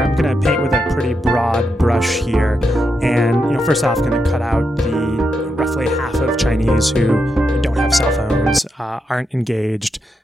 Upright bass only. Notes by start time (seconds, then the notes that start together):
0.05 C2
0.19 G2
0.45 F2
0.72 F2
1.26 F2
1.80 F2
2.21 F2
2.34 C2
2.61 A#1
3.02 A#1
3.98 A#1
4.25 F2
4.52 D2
4.78 D#2
5.20 D#2
6.14 D#2
6.41 A#1
6.68 D2
6.96 C2
7.36 C2
8.31 C2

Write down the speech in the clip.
I'm going to paint with a pretty broad brush here. And, you know, first off, going to cut out the you know, roughly half of Chinese who don't have cell phones, uh, aren't engaged